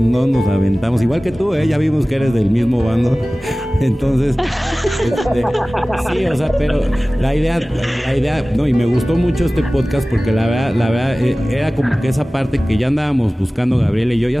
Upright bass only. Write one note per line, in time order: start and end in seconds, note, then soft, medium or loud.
0.00 0.11 A1 medium
0.34 1.34 E2 medium
1.56 2.56 A1 medium
2.80 3.80 E2 medium
4.01 5.01 E1 medium
5.24 6.24 B1 medium
6.47 7.47 E1 medium
7.69 8.69 B1 medium
8.93 9.92 B1 medium
10.15 11.14 F#2 medium
11.37 12.36 A1 medium
12.58 12.79 E2 medium